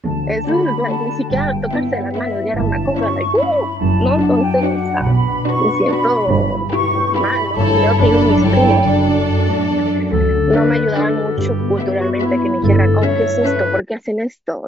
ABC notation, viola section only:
X:1
M:3/4
L:1/8
Q:1/4=143
K:D
V:1 name="Viola section"
z2 A,2 A,2 | z2 B,2 B,2 | z2 C2 C2 | z2 D2 D2 |
z2 D2 D2 | z2 E2 E2 | E2 D2 E2 | D4- D z |
z2 D2 D2 | z2 B,2 B,2 | z2 C2 C2 |]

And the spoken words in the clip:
Eso es, like, ni siquiera tocarse las manos ya era una cosa, like, uh, ¿no? Entonces, ah, me siento mal, ¿no? Y luego te digo, mis primos, no me ayudaban mucho culturalmente que me dijeran, oh, ¿qué es esto? ¿Por qué hacen esto?